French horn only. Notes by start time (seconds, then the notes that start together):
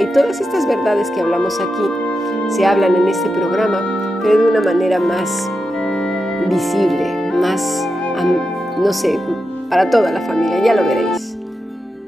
Already playing: A#3
0.42 C4
1.22 A#3
1.96 A#3
2.31 A3
2.69 G3
3.08 F3
3.48 G3
4.23 A#3
4.98 G3
5.74 G3
6.50 F3
7.31 F3
8.93 G3
10.58 G4
10.98 F4